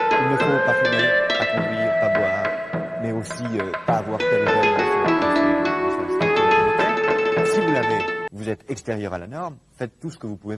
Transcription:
Already playing: qanun A4 B4, ney A4
0.11 qanun G#4, darbuka tek, frame drum
0.40 qanun C5, ney C5, frame drum, darbuka dum
0.71 darbuka ka
0.85 qanun D5
0.92 qanun E5
0.98 ney D5, qanun D5
1.15 darbuka ka
1.28 ney E5, qanun E5, darbuka ka
1.35 qanun F5
1.41 ney E5, qanun E5, darbuka ka
1.57 darbuka dum, frame drum
1.86 darbuka ka
2.15 darbuka tek, frame drum
2.30 darbuka ka
2.45 darbuka tek, frame drum
2.73 darbuka dum, frame drum
3.31 darbuka tek
3.45 darbuka ka
3.60 darbuka tek
3.74 darbuka ka
3.88 darbuka dum, frame drum
4.19 ney B4, qanun B4
4.46 ney A4, qanun A4, darbuka tek, frame drum
4.61 ney G#4, qanun G#4, darbuka ka
4.76 qanun F#4, frame drum
5.04 ney E4, qanun E4, frame drum, darbuka dum
5.18 ney D4, qanun D4
5.36 qanun E4
5.63 ney F#4, qanun F#4, darbuka ka
5.77 darbuka ka
5.92 darbuka ka
6.07 ney F#4
6.20 ney G#4, qanun G#4, darbuka dum, frame drum
6.35 ney A4, qanun A4
6.51 qanun G#4
6.78 ney A4, qanun A4, darbuka tek, frame drum
6.89 qanun A4
6.94 qanun A4, darbuka ka
7.03 qanun A4
7.08 qanun A4, darbuka tek, frame drum
7.18 qanun A4
7.25 qanun A4
7.32 qanun A4
7.36 qanun A4, darbuka dum, frame drum
7.45 qanun A4
7.54 qanun A4
7.61 qanun A4
7.68 qanun A4
7.76 qanun A4
7.83 qanun A4
7.90 qanun A4
7.96 darbuka ka
8.00 qanun A4
8.08 qanun A4, darbuka ka

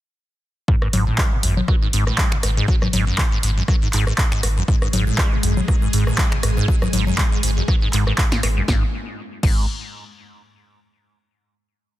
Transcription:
0.68 acid bass G#2, kick
0.82 acid bass G#2, cross-stick
0.93 sub bass G#1, acid bass G#2, open hi-hat, low conga
1.07 acid bass A2
1.18 acid bass G#3, kick, cross-stick, clap
1.32 acid bass G#2
1.43 sub bass G#1, acid bass F#2, open hi-hat
1.57 acid bass B2, low conga
1.68 acid bass F#3, kick, cross-stick
1.82 acid bass G#2
1.93 sub bass G#1, acid bass G#2, open hi-hat
2.07 acid bass A2, cross-stick
2.18 acid bass G#3, kick, clap
2.32 acid bass G#2, finger snap
2.43 sub bass G#1, acid bass G#2, cross-stick, open hi-hat
2.57 acid bass G#2
2.68 acid bass F#3, kick
2.82 acid bass G#2, cross-stick, low conga
2.93 sub bass G#1, acid bass G#2, open hi-hat, low conga
3.07 acid bass F#2
3.18 acid bass G#3, kick, cross-stick, clap
3.32 acid bass G#2
3.43 sub bass G#1, acid bass G#2, open hi-hat
3.57 acid bass F#2
3.68 acid bass F#3, kick, cross-stick
3.82 acid bass G#2
3.93 sub bass G#1, acid bass G#2, clap, open hi-hat
4.07 acid bass G#2, cross-stick
4.18 acid bass G#2, kick, clap
4.32 acid bass G#2, finger snap
4.43 sub bass G#1, acid bass G#2, cross-stick, open hi-hat
4.57 acid bass F#2
4.68 acid bass G#2, string machine G#3 G#4, kick
4.82 acid bass G#2, cross-stick
4.93 sub bass G#1, acid bass G#2, open hi-hat, low conga
5.07 acid bass A2
5.18 acid bass G#3, kick, cross-stick, clap
5.32 acid bass G#2
5.43 sub bass G#1, acid bass F#2, open hi-hat
5.57 acid bass B2, low conga
5.68 acid bass F#3, kick, cross-stick
5.82 acid bass G#2
5.93 sub bass G#1, acid bass G#2, open hi-hat
6.07 acid bass A2, cross-stick
6.18 acid bass G#3, kick, clap
6.32 acid bass G#2, finger snap
6.43 sub bass G#1, acid bass G#2, cross-stick, open hi-hat
6.57 acid bass G#2
6.68 acid bass F#3, kick
6.82 acid bass G#2, cross-stick, low conga
6.93 sub bass G#1, acid bass G#2, open hi-hat, low conga
7.07 acid bass F#2, low conga
7.18 acid bass G#3, kick, cross-stick, clap
7.32 acid bass G#2
7.43 sub bass G#1, acid bass G#2, open hi-hat
7.57 acid bass F#2
7.68 acid bass F#3, kick, cross-stick
7.82 acid bass G#2
7.93 sub bass G#1, acid bass G#2, clap, open hi-hat
8.07 acid bass G#2, cross-stick
8.18 acid bass G#2, kick, clap
8.32 acid bass G#2, finger snap, snare
8.43 sub bass G#1, acid bass G#2, cross-stick, open hi-hat
8.57 acid bass F#2
8.68 sub bass G#1, acid bass G#2, kick, snare
9.43 sub bass G#1, acid bass G#2, kick, crash

